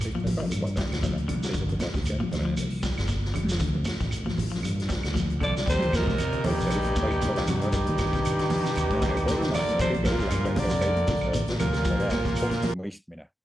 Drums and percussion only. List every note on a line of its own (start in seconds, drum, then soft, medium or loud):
0.01 closed hi-hat medium
0.01 claves medium
0.01 shekere medium
0.15 high conga medium
0.26 open hi-hat medium
0.26 low conga medium
0.26 shekere soft
0.51 closed hi-hat medium
0.51 high conga medium
0.51 claves medium
0.51 shekere medium
0.67 closed hi-hat soft
0.77 kick medium
0.77 snare medium
0.77 closed hi-hat medium
0.77 high conga medium
0.77 shekere medium
0.92 snare medium
0.92 closed hi-hat soft
0.92 claves medium
0.92 shekere soft
1.03 kick medium
1.03 closed hi-hat medium
1.03 high conga medium
1.03 shekere medium
1.18 closed hi-hat soft
1.29 closed hi-hat soft
1.29 low conga medium
1.29 claves medium
1.29 shekere soft
1.43 snare medium
1.43 shekere medium
1.54 kick medium
1.54 closed hi-hat medium
1.54 shekere medium
1.69 closed hi-hat soft
1.69 low conga medium
1.80 snare medium
1.80 closed hi-hat soft
1.80 high conga medium
1.80 claves medium
1.80 shekere medium
1.94 kick medium
1.94 snare soft
1.94 closed hi-hat soft
1.94 shekere soft
2.05 closed hi-hat medium
2.05 claves medium
2.05 shekere medium
2.20 high conga medium
2.32 snare soft
2.32 closed hi-hat soft
2.32 low conga medium
2.32 shekere soft
2.57 closed hi-hat medium
2.57 high conga medium
2.57 claves medium
2.57 shekere medium
2.83 kick medium
2.83 snare medium
2.83 closed hi-hat medium
2.83 high conga medium
2.83 shekere medium
2.98 snare medium
2.98 claves medium
2.98 shekere soft
3.08 kick medium
3.08 snare soft
3.08 closed hi-hat medium
3.08 high conga medium
3.08 shekere medium
3.25 snare soft
3.34 closed hi-hat soft
3.34 low conga medium
3.34 claves medium
3.34 shekere soft
3.49 snare medium
3.49 closed hi-hat soft
3.49 shekere medium
3.60 kick medium
3.60 closed hi-hat medium
3.60 shekere medium
3.74 low conga medium
3.84 snare medium
3.84 closed hi-hat soft
3.84 high conga medium
3.84 claves medium
3.84 shekere medium
4.00 kick medium
4.00 snare soft
4.00 closed hi-hat soft
4.00 shekere soft
4.11 closed hi-hat medium
4.11 claves medium
4.11 shekere medium
4.26 snare soft
4.26 high conga medium
4.37 open hi-hat medium
4.37 low conga medium
4.37 shekere soft
4.55 snare soft
4.63 closed hi-hat medium
4.63 claves medium
4.63 shekere medium
4.80 snare soft
4.80 closed hi-hat soft
4.89 kick medium
4.89 snare medium
4.89 closed hi-hat soft
4.89 high conga medium
4.89 shekere medium
5.03 snare medium
5.03 closed hi-hat soft
5.03 claves medium
5.03 shekere soft
5.15 kick medium
5.15 snare soft
5.15 closed hi-hat medium
5.15 high conga medium
5.15 shekere medium
5.30 closed hi-hat soft
5.41 kick soft
5.41 high conga medium
5.41 low conga medium
5.41 claves medium
5.41 shekere soft
5.57 snare medium
5.57 shekere medium
5.67 kick loud
5.67 closed hi-hat medium
5.67 shekere medium
5.82 closed hi-hat soft
5.93 kick medium
5.93 snare medium
5.93 closed hi-hat soft
5.93 high conga medium
5.93 claves medium
5.93 shekere medium
6.07 kick medium
6.07 snare soft
6.07 low conga medium
6.07 shekere soft
6.18 closed hi-hat medium
6.18 claves medium
6.18 shekere medium
6.32 closed hi-hat soft
6.44 open hi-hat medium
6.44 high conga loud
6.44 low conga medium
6.44 shekere soft
6.60 shekere medium
6.70 closed hi-hat medium
6.70 claves medium
6.70 shekere medium
6.84 closed hi-hat soft
6.84 high conga medium
6.96 kick medium
6.96 closed hi-hat medium
6.96 high conga loud
6.96 shekere medium
7.11 claves medium
7.11 shekere soft
7.21 closed hi-hat medium
7.21 high conga medium
7.21 shekere medium
7.36 snare medium
7.36 closed hi-hat soft
7.47 closed hi-hat medium
7.47 low conga medium
7.47 claves medium
7.47 shekere medium
7.61 closed hi-hat soft
7.61 shekere soft
7.72 kick medium
7.72 closed hi-hat medium
7.72 shekere medium
7.86 closed hi-hat soft
7.86 high conga medium
7.98 kick medium
7.98 snare medium
7.98 closed hi-hat medium
7.98 high conga medium
7.98 claves medium
7.98 shekere medium
8.13 kick medium
8.13 snare soft
8.13 closed hi-hat soft
8.13 shekere soft
8.25 closed hi-hat medium
8.25 claves medium
8.25 shekere medium
8.39 snare soft
8.39 closed hi-hat soft
8.50 snare soft
8.50 open hi-hat medium
8.50 high conga loud
8.50 low conga medium
8.50 shekere soft
8.66 snare soft
8.66 shekere medium
8.76 closed hi-hat medium
8.76 claves medium
8.76 shekere medium
8.91 kick medium
8.91 closed hi-hat soft
9.02 kick medium
9.02 snare soft
9.02 closed hi-hat medium
9.02 high conga loud
9.02 shekere medium
9.16 closed hi-hat soft
9.16 claves medium
9.16 shekere soft
9.28 snare soft
9.28 closed hi-hat medium
9.28 high conga medium
9.28 shekere medium
9.42 snare medium
9.42 closed hi-hat soft
9.54 open hi-hat medium
9.54 low conga medium
9.54 claves medium
9.54 shekere medium
9.68 closed hi-hat soft
9.68 high conga medium
9.68 shekere soft
9.79 kick loud
9.79 closed hi-hat medium
9.79 shekere medium
9.93 closed hi-hat soft
9.93 high conga medium
10.05 kick medium
10.05 snare medium
10.05 closed hi-hat medium
10.05 high conga medium
10.05 claves medium
10.05 shekere medium
10.19 kick medium
10.19 snare soft
10.19 shekere soft
10.30 closed hi-hat medium
10.30 claves medium
10.30 shekere medium
10.45 closed hi-hat soft
10.56 open hi-hat medium
10.56 high conga loud
10.56 low conga medium
10.56 shekere soft
10.70 shekere medium
10.81 closed hi-hat medium
10.81 claves medium
10.81 shekere medium
10.96 closed hi-hat soft
10.96 high conga medium
11.07 kick medium
11.07 snare soft
11.07 closed hi-hat medium
11.07 high conga loud
11.07 shekere loud
11.21 claves medium
11.21 shekere soft
11.33 closed hi-hat medium
11.33 high conga medium
11.33 shekere medium
11.48 snare medium
11.48 closed hi-hat soft
11.60 closed hi-hat medium
11.60 low conga medium
11.60 claves medium
11.60 shekere medium
11.73 snare soft
11.73 closed hi-hat soft
11.73 shekere soft
11.85 kick medium
11.85 closed hi-hat medium
11.85 shekere medium
12.00 closed hi-hat soft
12.00 high conga medium
12.10 kick medium
12.10 snare medium
12.10 closed hi-hat medium
12.10 high conga medium
12.10 claves medium
12.10 shekere medium
12.25 kick medium
12.25 snare soft
12.25 closed hi-hat soft
12.25 low conga medium
12.25 shekere soft
12.36 closed hi-hat medium
12.36 claves medium
12.36 shekere medium
12.51 snare soft
12.51 closed hi-hat soft
12.51 high conga medium
12.62 snare soft
12.62 open hi-hat medium
12.62 high conga loud
12.62 low conga medium
12.62 shekere soft